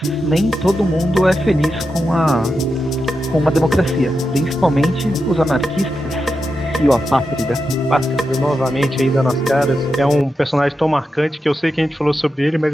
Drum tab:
SH |x-xxx-xxx-xxx-xx|x-xxx-xxx-xxx-xx|x-xxx-xxx-xxx-xx|x-xxx-xxx-xxx-xx|
SD |---r---r--r-----|---r---r------r-|---r---r--r-----|---r---r---r--r-|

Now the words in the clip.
nem todo mundo é feliz com a com uma democracia, principalmente os anarquistas e o apátrida. Pátrida novamente aí dando as caras. É um personagem tão marcante que eu sei que a gente falou sobre ele, mas